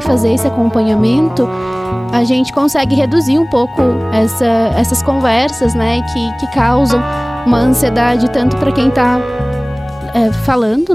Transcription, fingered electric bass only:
0.06 F#2
0.99 B2
1.92 A#2
2.84 G#2
3.79 F#2
4.71 E2
5.65 D#2
6.58 C#2
7.51 B1
8.45 G#1
9.39 C#2
10.31 A1

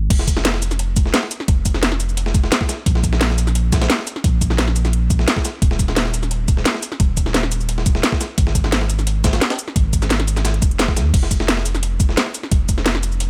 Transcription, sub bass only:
0.10 F1
1.48 F1
2.86 A#1
4.24 A#1
5.62 D#1
7.00 D#1
8.38 G#1
9.76 G#1
10.62 F1
10.97 D#2
11.14 F1
12.52 F1

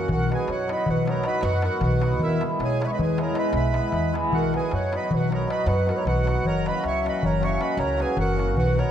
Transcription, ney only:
0.12 A#4
0.32 B4
0.50 C#5
0.73 D#5
0.90 B4
1.10 C#5
1.27 D#5
1.43 B4
1.64 A#4
1.85 B4
2.23 A#4
2.63 C#5
2.85 E5
2.93 D#5
3.02 B4
3.21 C#5
3.39 D#5
3.57 E5
4.35 A#4
4.56 B4
4.74 C#5
4.97 D#5
5.14 B4
5.33 C#5
5.52 D#5
5.68 B4
5.90 A#4
5.97 C#5
6.08 B4
6.47 C#5
6.67 D#5
6.86 E5
7.08 D#5
7.25 C#5
7.45 E5
7.63 D#5
7.79 C#5
8.02 B4
8.19 A#4
8.57 B4
8.79 C#5

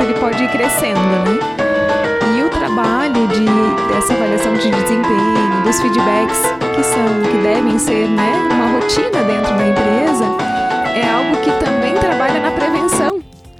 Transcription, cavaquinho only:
0.00 D4 A4 B4 D5
0.48 A4 B4 D5
0.62 D4 A4 B4 D5
0.77 A4 B4 D5
0.95 D4 A4 B4 D5
1.26 D4 A4 B4 D5
1.41 D4 A4 B4 D5
1.74 A4 B4 D5
1.88 D4 A4 B4 D5
2.04 A4 B4 D5
2.20 G4 A#4 D5 F5
2.51 G4 A#4 D5 F5
3.00 A#4 D5 F5
3.14 G4 A#4 D5 F5
3.29 A#4 D5 F5
3.46 E4 A#4 C5 E5
3.76 E4 A#4 C5 E5
3.91 E4 A#4 C5 E5
4.24 A#4 C5 E5
4.39 E4 A#4 C5 E5
4.54 A#4 C5 E5
4.72 A4 F5
5.03 A4 C5
5.51 A4 C5 F5
5.65 E4 A4 C5 F5
5.81 A4 C5 F5
5.98 A4 C5 F5
6.28 E4 A4 C5 F5
6.43 E4 A4 C5 F5
6.76 A4 C5 F5
6.91 E4 A4 C5 F5
7.06 A4 C5 F5
7.23 D4 G#4 B4 E5
7.54 D4 G#4 B4 E5
8.02 G#4 B4 E5
8.17 D4 G#4 B4 E5
8.32 G#4 B4 E5
8.49 D4 G#4 B4 E5
8.80 D4 G#4 B4 E5
8.96 D4 G#4 B4 E5
9.29 G#4 B4 E5
9.43 D4 G#4 B4 E5
9.59 G#4 B4 E5
9.76 F#4 A4 C#5 F#5
10.06 F#4 A4 C#5 F#5
10.55 A4 C#5 F#5
10.69 F#4 A4 C#5 F#5
10.84 A4 C#5 F#5
11.01 F#4 A4 C#5 F#5
11.32 F#4 A4 C#5 F#5
11.47 F#4 A4 C#5 F#5
11.81 A4 C#5 F#5
11.95 F#4 A4 C#5 F#5
12.11 A4 C#5 F#5
12.28 F#4 A4 C#5 F#5
12.58 F#4 A4 C#5 F#5

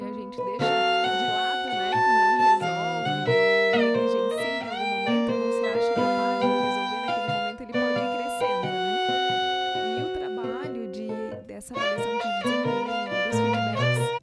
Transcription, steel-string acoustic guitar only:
Already playing: G3 B3 F4
0.38 B4
0.59 D3 F#3 C4 F#4 A4
1.06 C4
1.28 F#3
1.72 F#4
1.94 A2
2.39 C4
2.61 E3
3.05 D3
3.27 C3 A#4
3.73 A#3
3.95 G3
4.40 A#4
4.61 G2
5.07 A#3
5.29 G3
5.75 A#4
5.96 G2 G3 B3 F4 B4
6.43 B3
6.63 G3
7.09 F4
7.28 D3
7.74 B3
7.96 G3
8.41 B4
8.63 D3 F#4
9.08 C4
9.29 F#3
9.75 F#4
9.97 A2
10.44 C4
10.64 F#3
11.09 A4
11.31 G2
11.76 F4
11.98 G3
12.44 B3
12.65 D3 F4
13.12 F4
13.32 A2
13.78 B2
14.00 C3

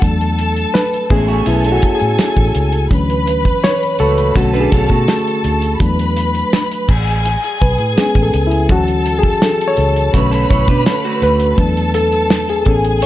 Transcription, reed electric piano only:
0.01 F#3 A3 D4
0.74 B4
1.10 A3 B3 C#4 G#4
1.47 E4
1.72 F#4
1.95 G#4
2.91 E3 F#3 C#4
3.64 C#5
4.00 A4
4.35 D3 A3 C#4 F#4
4.60 G#4
4.85 A4
5.80 F#3 A3 D4
7.62 B4
7.97 G#3 B3 C#4 G#4
8.22 A4
8.47 E4
8.69 E3 F#3 C#4 F#4
9.19 G#4
9.44 A4
9.68 C#5
10.13 D3 A3 C#4
11.23 B4
11.57 F#3 A3 D4
11.95 A4
12.50 G#4
12.66 B3 C#4 G#4 A4
13.03 C#5

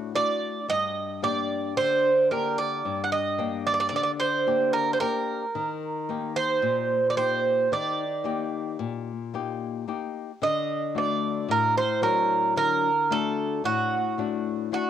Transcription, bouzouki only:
Already playing: F#4
0.15 D5
0.69 D#5
1.24 D5
1.77 C5
2.31 A#4
2.58 D5
3.04 F#5
3.12 D#5
3.67 D5
3.74 D5
3.80 D5
3.89 D5
3.96 D5
4.03 D5
4.20 C5
4.73 A#4
4.93 C5
5.00 A#4
6.36 C5
7.10 D5
7.17 C5
7.73 D5
10.43 D#5
10.98 D5
11.51 A#4
11.77 C5
12.03 A#4
12.57 A#4
13.12 A4
13.65 F#4
14.74 F#4

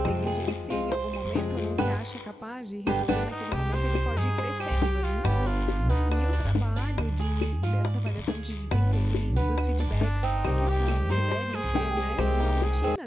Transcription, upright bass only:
0.05 F2
0.70 C2
1.24 F2
1.79 G1
2.87 G1
3.09 G1
3.52 C2
4.16 G2
4.70 C2
5.24 G1
5.89 D2
6.44 G1
6.98 D2
7.63 G#2
8.17 D2
8.71 G1
9.37 D2
9.91 G1
10.45 C2
11.10 G2
11.64 C2
12.18 C2
12.83 D#2

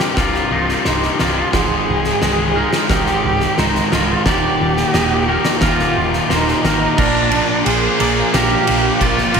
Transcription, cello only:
Already playing: G4
0.18 F4
0.86 D#4
1.21 F4
1.54 G#4
2.92 G4
3.58 D#4
3.92 F4
4.29 G4
5.63 F4
6.32 D#4
6.64 D#4
6.98 D4
7.65 G#4
8.33 G4
9.02 F4

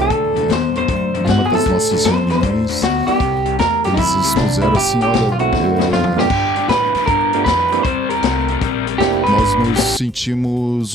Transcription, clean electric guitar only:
0.01 A4
0.53 C5
0.78 C5
1.25 F4
1.30 F#4
1.46 G#4
1.55 A4
2.05 C5
2.31 C5
2.84 F#4
3.07 G4
3.60 A#4
3.85 G4
3.94 D#4
3.98 E4
4.37 D4
4.62 E4
4.77 G4
5.02 G4
5.32 F4
5.40 F#4
5.93 F4
6.19 G4
6.69 B4
7.06 A#4
7.44 B4
7.83 C5
8.09 A#4
8.98 G4
9.24 B4
9.76 G4

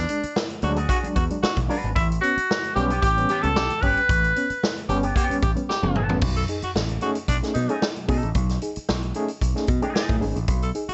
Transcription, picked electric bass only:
0.24 muted picked electric bass stroke
0.63 D2
1.04 muted picked electric bass stroke
1.16 E2
1.43 muted picked electric bass stroke
1.57 B1
1.84 G#1
1.96 A1
2.37 muted picked electric bass stroke
2.76 B1
3.03 A1
3.44 C#2
3.57 B1
3.83 G1
4.09 A1
4.50 muted picked electric bass stroke
4.89 G1
5.30 muted picked electric bass stroke
5.43 A1
5.83 F#1
5.96 G1
6.10 A1
6.22 B1
6.63 muted picked electric bass stroke
6.76 A1
7.29 B1
7.56 B2
8.09 B2
8.24 A1
8.35 B1
8.77 muted picked electric bass stroke
8.90 B1
9.42 B1
9.68 B2
10.09 A2
10.21 G#1
10.36 A1
10.48 B1
10.89 muted picked electric bass stroke

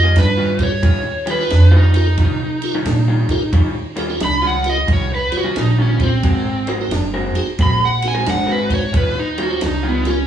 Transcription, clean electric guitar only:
0.03 D#3 G3 C#4 F4
0.37 D#3 G3 C#4 F4
0.83 D#3 G3 C#4 F4
1.04 muted clean electric guitar stroke
1.26 D#3 G3 C#4 F4
1.71 D#3 G3 C#4 F4
2.18 D#3 G3 C#4 F4
2.40 muted clean electric guitar stroke
2.75 D#3 G3 C#4 F4
3.08 D#3 G3 C#4 F4
3.53 D#3 G3 C#4 F4
3.75 muted clean electric guitar stroke
3.96 D#3 G3 C#4 F4
4.42 D#3 G3 C#4 F4
4.87 D#3 G3 C#4 F4
5.10 muted clean electric guitar stroke
5.44 D#3 G3 C#4 F4
5.79 D#3 G3 C#4 F4
6.24 G#3 C4 F#4 A#4
6.46 muted clean electric guitar stroke
6.68 G#3 C4 F#4 A#4
7.14 G#3 C4 F#4 A#4
7.59 G#3 C4 F#4 A#4
7.80 muted clean electric guitar stroke
8.14 G#3 C4 F#4 A#4
8.47 G#3 C4 F#4 A#4
8.93 D#3 G3 C#4 F4
9.15 muted clean electric guitar stroke
9.38 D#3 G3 C#4 F4
9.83 D#3 G3 C#4 F4

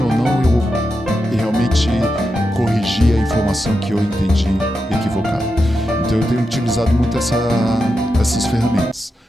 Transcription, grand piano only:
Already playing: D5
0.10 G5
0.25 F#5
0.66 D#5
0.72 D5
1.06 C5
2.01 D5
2.16 D#5
2.34 G5
2.67 F5
3.31 D#5
4.60 D5
4.75 D#5
4.92 G5
5.24 F5
5.88 D5
7.16 C5
7.31 D5
7.81 G5
8.44 G5
8.77 D#5

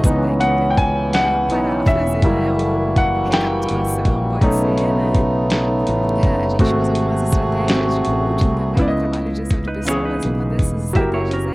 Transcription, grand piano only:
Already playing: D#5
0.05 E3 B3 D#4
0.40 F#5
0.70 G5
0.78 G#5
1.14 F#5
1.51 E3 B3 D#4
1.88 E5
2.24 G3 A#3 E4
2.98 F#5
3.33 G3 A#3 E4 G5
4.42 A3 C#4 D#4
6.60 A3 C4 F#4
7.69 A3 C4 F#4
8.76 C#3 B3 E4
8.81 D5
8.88 D#5
9.85 C#3 E3 B3
9.90 G#4
10.93 F#3 E4 G4
10.99 A#4

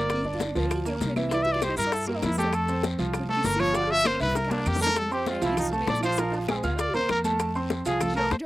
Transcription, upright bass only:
Already playing: G1
0.55 D2
1.01 C2
1.77 G2
2.23 F2
2.99 C2
3.44 G1
4.20 C2
4.66 F2
5.42 C2
5.87 A#1
6.63 D2
6.94 D#2
7.09 F2
7.86 C2
8.31 F2

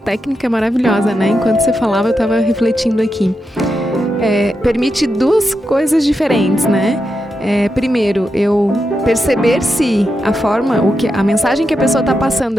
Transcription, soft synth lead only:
1.20 E5
1.89 D5
2.09 C5
2.22 D5
2.56 C5
2.90 A4
3.93 B4
4.61 A4
4.81 G4
4.95 G4
5.63 B4
12.11 E5

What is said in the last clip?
técnica é maravilhosa, né? Enquanto você falava, eu estava refletindo aqui. É, permite duas coisas diferentes, né? É, primeiro, eu perceber se a forma, o que a mensagem que a pessoa está passando